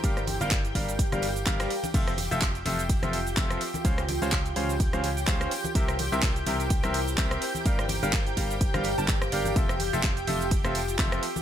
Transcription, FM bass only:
X:1
M:4/4
L:1/16
Q:"Swing 16ths" 1/4=126
K:F
V:1 name="FM bass" clef=bass
G,,,3 G,,,3 G,,,3 G,,,3 G,,,2 z2 | F,,,3 F,,,3 F,,,3 F,,,3 F,,,2 z2 | _D,,3 D,,3 D,,3 D,,3 D,,2 z2 | C,,3 C,,3 C,,3 C,,3 C,,2 z2 |
G,,,3 G,,,3 G,,,3 G,,,2 G,,,3 G,,,2 | F,,,3 F,,,3 F,,,3 F,,,3 F,,,2 z2 |]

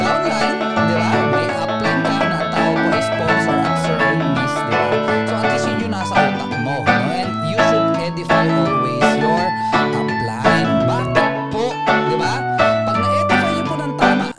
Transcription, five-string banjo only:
X:1
M:4/4
L:1/8
Q:"Swing" 1/4=168
K:D
V:1 name="Five-string banjo"
[A,D] A, D A, D A, D D | C A, G A, E A, C G | A, E A, E C A, C A, | D A, D A, D A, D D |
z2 [G,B,D] z3 [G,B,D] z | z2 [A,CE] z3 [A,CE] z | z2 [A,D] z3 [A,D] z | z2 [A,CE] z3 [A,CE] z |
z2 [A,D] z3 [A,D] z | z2 [G,B,D] z3 [G,B,D] z |]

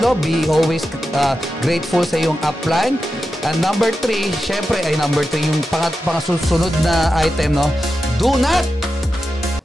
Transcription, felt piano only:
X:1
M:4/4
L:1/8
Q:1/4=150
K:Db
V:1 name="Felt piano"
[E,A,B,DG]4- [E,A,B,DG] [E,A,B,DG]3 | [E,A,B,DG]4- [E,A,B,DG] [E,A,B,DG]3 | [E,G,B,DF]4- [E,G,B,DF] [E,G,B,DF]3 | [E,G,B,DF]4- [E,G,B,DF] [E,G,B,DF] z2 |
z8 | z8 |]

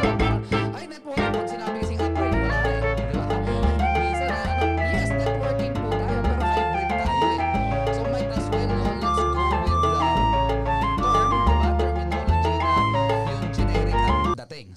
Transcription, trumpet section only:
X:1
M:4/4
L:1/8
Q:1/4=184
K:Aphr
V:1 name="Trumpet section"
[EGA] [EGA] z [EGA] z3 [FGB] | z8 | z8 | z8 |
z8 | z8 | z8 | z8 |
z8 | z8 | z8 |]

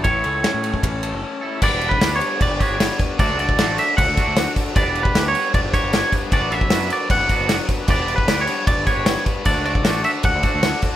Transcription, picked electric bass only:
X:1
M:4/4
L:1/16
Q:1/4=153
K:Glyd
V:1 name="Picked electric bass" clef=bass
A,,,2 C,,2 z A,,2 z A,,,3 F,,, z4 | G,,, E,,,3 D,,2 z2 E,,, G,,, z G,,,2 z3 | D,, C,,3 A,,,2 z2 C,, D,, z D,,2 z3 | G,,, E,,,3 D,,2 z2 E,,, G,,, z G,,,2 z3 |
F,,, A,,,3 F,,2 z2 A,,, F,,, z F,,,2 z3 | G,,, E,,,3 D,,2 z2 E,,, G,,, z G,,,2 z3 | D,, C,,3 A,,,2 z2 C,, D,, z D,,2 z3 |]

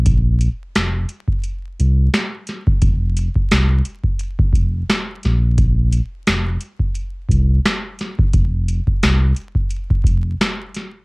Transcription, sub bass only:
X:1
M:4/4
L:1/16
Q:"Swing 16ths" 1/4=87
K:Bbdor
V:1 name="Sub bass" clef=bass
B,,,3 z F,,,2 z4 C,,2 z4 | F,,,3 z C,,2 z4 F,,,2 z2 B,,,2- | B,,,3 z F,,,2 z4 C,,2 z4 | F,,,3 z C,,2 z4 F,,,2 z4 |]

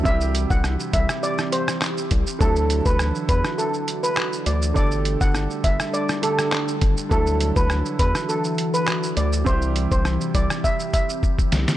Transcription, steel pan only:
X:1
M:4/4
L:1/16
Q:1/4=102
K:Dmix
V:1 name="Steel pan"
e2 z f z2 e z d z c z4 z | A2 z B2 z B2 A z2 B z2 d z | d2 z f z2 e z d z A z4 z | A2 z B2 z B2 A z2 B z2 d z |
c2 z c z2 d z e z e z4 z |]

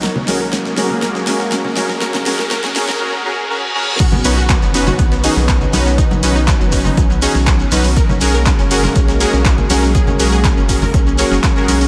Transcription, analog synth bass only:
X:1
M:4/4
L:1/16
Q:1/4=121
K:B
V:1 name="Analog synth bass" clef=bass
z2 B,,,2 z F,,,2 z B,,,2 z B,,,2 z B,,,2 | z2 B,,,2 z F,,,2 z8 z | z2 B,,,2 z F,,,2 z B,,,2 z B,,,2 z B,,,2 | z2 B,,,2 z F,,,2 z B,,,2 z B,,,2 z B,,,2 |
z2 B,,,2 z F,,,2 z B,,,2 z B,,,2 z B,,,2 | z2 B,,,2 z F,,,2 z B,,,2 z F,,, z2 B,,,2 |]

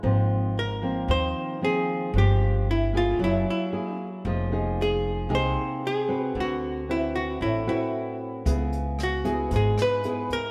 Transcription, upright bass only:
X:1
M:4/4
L:1/8
Q:1/4=114
K:Fm
V:1 name="Upright bass" clef=bass
A,,,4 E,, z3 | G,,,4 _G,,, z3 | F,,,4 C,, z3 | =D,,4 =A,,, z3 |
D,,4 A,,, z3 |]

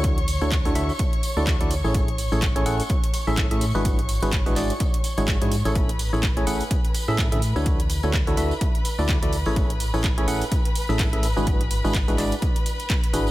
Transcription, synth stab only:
X:1
M:4/4
L:1/16
Q:"Swing 16ths" 1/4=126
K:A
V:1 name="Synth stab"
[D,DEFAc] z2 [D,DEFAc] z [D,DEFAc] [D,DEFAe] z4 [D,DEFAd]2 [D,DEFAd] z [A,,CEGAc]- | [A,,CEGAc] z2 [A,,CEGAc] z [A,,CEGAc] [A,,CEGAf] z4 [A,,CEGAe]2 [A,,CEGAe] z [G,DEFGB]- | [G,DEFGB] z2 [G,DEFGB] z [G,DEFGB] [G,DEFGd] z4 [G,DEFGc]2 [G,DEFGc] z [A,,CEGAc]- | [A,,CEGAc] z2 [A,,CEGAc] z [A,,CEGAc] [A,,CEGAf] z4 [A,,CEGAe]2 [D,CEGAe] z [D,DEFAc]- |
[D,DEFAc] z2 [D,DEFAc] z [D,DEFAc] [D,DEFAe] z4 [D,DEFAd]2 [D,DEFAd] z [A,,CEGAc]- | [A,,CEGAc] z2 [A,,CEGAc] z [A,,CEGAc] [A,,CEGAf] z4 [A,,CEGAe]2 [A,,CEGAe] z [G,DEFGB]- | [G,DEFGB] z2 [G,DEFGB] z [G,DEFGB] [G,DEFGd] z6 z [DEFGB] z |]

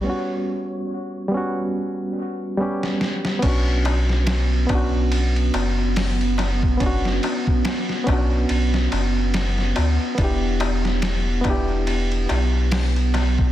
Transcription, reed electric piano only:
X:1
M:4/4
L:1/8
Q:"Swing 16ths" 1/4=71
K:Bm
V:1 name="Reed electric piano"
[G,B,CF]3 [G,B,CF]3 [G,B,CG]2 | [B,CDF]3 [B,CDF]4- [B,CDF] | [B,CDF]3 [B,CDF]4- [B,CDF] | [B,DEG]3 [B,DEG]4- [B,DEG] |]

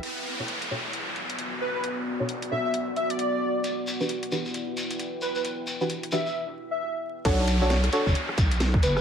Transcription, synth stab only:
X:1
M:4/4
L:1/16
Q:"Swing 16ths" 1/4=133
K:Bm
V:1 name="Synth stab"
z3 [B,,DFAc] z2 [B,,DFAc] z8 z | z3 [B,,DFAc] z2 [B,,DFAc] z8 z | z3 [E,DFGB] z2 [E,DFGB] z8 z | z3 [E,DFGB] z2 [E,DFGB] z8 z |
[DFAc]3 [DFAc] z2 [DFAc] z8 z |]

